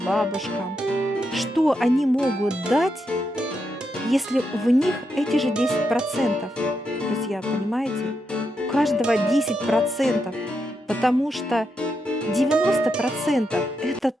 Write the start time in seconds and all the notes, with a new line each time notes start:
Already playing: A#4
0.00 G2 D3 F3 A#3 D4 G4
0.34 A4
0.43 G2 D3 F3 A#3 D4 G4
0.78 G4
0.87 C3 G3 A#3 E4 G4
1.15 A#3 E4 G4
1.22 A#4
1.31 C3 G3 A#3 E4 G4
1.37 C5
1.74 F3 C4 E4 A4
2.18 F3 C4 E4 A4
2.23 G5
2.51 E5
2.63 F3 C4 E4 A4 F5
3.07 F3 C4 E4 A4
3.35 C4 E4 A4 D5
3.50 D#3 F#3 C#4 D#4 A#4 C#5
3.81 C5
3.94 D#3 F#3 C#4 D#4 A#4
4.24 G#4
4.39 G#2 D#3 F#3 C4 D#4 F#4 G#4
4.81 G#2 D#3 F#3 C4 D#4 G#4
5.10 F#3 C4 D#4 G#4
5.26 A#2 D3 F3 A#3 D4 A4
5.56 D#5
5.69 A#2 D3 F3 A#3 D4 A4
5.99 D5
6.13 A#2 D3 F3 A#3 D4 A4 A#4
6.56 A#2 D3 F3 A#3 D4 A4
6.85 F3 A#3 D4 A4
7.00 D3 A3 C4 F#4 A4
7.42 D3 A3 C4 F#4 A4
7.85 D3 A3 C4 F#4 A4
8.29 D3 A3 C4 F#4 A4
8.57 C4 F#4 A4
8.72 G2 D3 F3 A#3 D4 G4
9.04 D#5
9.16 G2 D3 F3 A#3 D4 G4
9.47 D5
9.60 G2 D3 F3 A#3 D4 G4 A#4
10.03 G2 D3 F3 A#3 D4 G4
10.32 F3 A#3 D4 G4
10.47 C3 G3 A#3 D#4 G4
10.89 C3 G3 A#3 D#4 G4
11.33 F3 C4 D#4 A4
11.77 F3 C4 D#4 A4
12.05 C4 D#4 A4
12.21 A#2 D3 F3 A#3 D4 A4
12.51 D#5
12.64 A#2 D3 F3 A#3 D4 A4
12.94 D5
13.07 A#2 D3 F3 A#3 D4 A4 A#4
13.50 A#2 D3 F3 A#3 D4 A4
13.78 F3 A#3 D4 A4
13.94 G2 D3 F3 A#3 D4 G4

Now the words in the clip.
бабушкам, что они могут дать, если в них эти же 10%. Друзья, понимаете? У каждого 10%, потому что 90% это